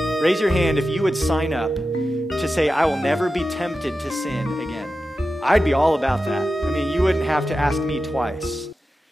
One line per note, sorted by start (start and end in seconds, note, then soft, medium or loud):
0.00 0.41 D#4 medium
0.00 0.33 A#4 medium
0.00 1.55 D#5 medium
0.31 0.41 G#4 medium
0.42 0.50 G#4 medium
0.47 0.66 D#2 medium
0.47 1.14 D3 medium
0.47 1.17 G4 medium
0.68 1.16 A#1 medium
1.20 1.70 D#2 medium
1.20 1.85 D#4 medium
1.20 1.55 A#4 medium
1.57 2.25 A#4 medium
1.76 2.24 A#2 medium
1.95 2.26 C4 medium
2.30 2.62 D#2 medium
2.30 2.93 G4 medium
2.30 2.69 D#5 medium
2.67 3.05 G5 medium
2.84 3.16 G2 medium
3.03 3.34 F4 medium
3.03 3.41 F5 medium
3.37 3.70 D#2 medium
3.37 4.02 D#4 medium
3.37 3.76 D#5 medium
3.73 4.06 D#2 medium
3.73 4.11 D5 medium
4.10 4.42 D4 medium
4.10 4.48 C5 medium
4.29 4.44 C2 medium
4.46 5.09 D#4 medium
4.46 4.84 A#4 medium
4.65 5.13 D#2 medium
4.83 5.19 C5 medium
5.18 5.35 D#2 medium
5.18 5.50 F4 medium
5.18 5.53 D5 medium
5.54 5.87 D#2 medium
5.54 6.18 G4 medium
5.54 8.39 D#5 medium
6.08 6.40 G2 medium
6.25 6.58 F4 medium
6.25 6.59 G4 medium
6.62 6.94 D#2 medium
6.62 7.26 D#4 medium
6.62 6.96 F4 medium
6.97 7.30 D#2 medium
6.97 7.31 G4 medium
7.34 7.66 D3 medium
7.34 7.72 G#4 medium
7.52 7.68 C2 medium
7.70 8.34 D#4 medium
7.70 8.56 A#4 medium
7.88 8.36 D#2 medium
8.43 8.59 D#2 medium
8.43 8.73 F4 medium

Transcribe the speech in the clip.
Raise your hand if you would sign up to say, I will never be tempted to sin again. I'd be all about that. I mean, you wouldn't have to ask me twice.